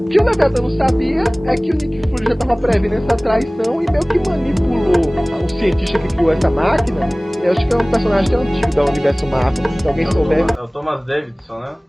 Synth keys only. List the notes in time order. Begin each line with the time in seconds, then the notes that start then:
Already playing: F#3 E4 A4
0.84 F#3 E4
0.92 A4
2.69 F#3
2.73 E4 G#4
4.53 F#3
4.57 E4 G#4
6.37 F#3
6.41 E4 G#4
8.22 F#3
8.26 E4
8.30 G#4
10.07 F#3
10.11 E4 A4